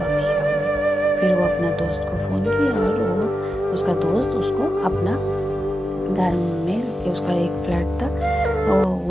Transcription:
Already playing: harmonium G2 D3, tubular bells A#4, native american-style wooden flute D5
2.45 native american-style wooden flute A#4
2.75 native american-style wooden flute A4
3.22 native american-style wooden flute G4
8.21 native american-style wooden flute F5
8.45 native american-style wooden flute A#4
8.54 native american-style wooden flute A4

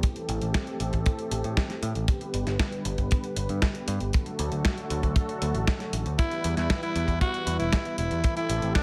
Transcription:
Already playing: analog synth pad E3 G4
0.03 analog synth pad A3 C4 A4, kick, closed hi-hat
0.16 closed hi-hat
0.29 picked electric bass A1, closed hi-hat
0.41 picked electric bass A1, closed hi-hat
0.54 kick, snare, closed hi-hat
0.67 closed hi-hat
0.80 picked electric bass A1, closed hi-hat
0.93 picked electric bass A1, kick, closed hi-hat
1.06 kick, closed hi-hat
1.19 closed hi-hat
1.31 picked electric bass A1, closed hi-hat
1.44 picked electric bass A2, closed hi-hat
1.57 kick, snare, closed hi-hat
1.70 snare, closed hi-hat
1.83 picked electric bass A2, closed hi-hat
1.95 picked electric bass A1, closed hi-hat
2.08 analog synth pad D3 G3 B3 B4, kick, closed hi-hat
2.21 closed hi-hat
2.34 picked electric bass G1, closed hi-hat
2.47 picked electric bass G1, snare, closed hi-hat
2.59 kick, snare, closed hi-hat
2.72 closed hi-hat
2.85 picked electric bass G1, closed hi-hat
2.98 picked electric bass G1, kick, closed hi-hat
3.11 kick, closed hi-hat
3.24 closed hi-hat
3.36 picked electric bass G1, closed hi-hat
3.49 picked electric bass G2, closed hi-hat
3.62 kick, snare, closed hi-hat
3.75 closed hi-hat
3.88 picked electric bass G2, closed hi-hat
4.00 picked electric bass G1, closed hi-hat
4.13 analog synth pad D3 F#3 A3 F#4 A4, kick, closed hi-hat
4.26 closed hi-hat
4.39 picked electric bass D2, closed hi-hat
4.52 picked electric bass D2, closed hi-hat
4.65 kick, snare, closed hi-hat
4.78 closed hi-hat
4.90 picked electric bass D2, closed hi-hat
5.03 picked electric bass D2, kick, closed hi-hat
5.16 kick, closed hi-hat
5.29 closed hi-hat
5.42 picked electric bass D2, closed hi-hat
5.55 picked electric bass A1, closed hi-hat
5.67 kick, snare, closed hi-hat
5.80 snare, closed hi-hat
5.93 picked electric bass A1, closed hi-hat
6.06 picked electric bass D2, closed hi-hat
6.18 analog synth pad E3 G3 B3 E4 B4, alto saxophone E4, kick, closed hi-hat
6.31 closed hi-hat
6.44 picked electric bass E2, closed hi-hat
6.57 picked electric bass E2, alto saxophone E4, snare, closed hi-hat
6.70 kick, snare, closed hi-hat
6.83 alto saxophone E4, closed hi-hat
6.96 picked electric bass E2, closed hi-hat
7.08 picked electric bass E2, kick, closed hi-hat
7.21 alto saxophone F#4, kick, closed hi-hat
7.34 closed hi-hat
7.47 picked electric bass E2, closed hi-hat
7.59 picked electric bass E1, alto saxophone E4, closed hi-hat
7.73 kick, snare, closed hi-hat
7.85 closed hi-hat
7.98 picked electric bass E1, alto saxophone E4, closed hi-hat
8.11 picked electric bass E2, closed hi-hat
8.24 analog synth pad A3 C4 G4 A4, kick, closed hi-hat
8.37 alto saxophone E4, closed hi-hat
8.49 picked electric bass A1, closed hi-hat
8.62 picked electric bass A1, closed hi-hat
8.75 alto saxophone D4, kick, snare, closed hi-hat

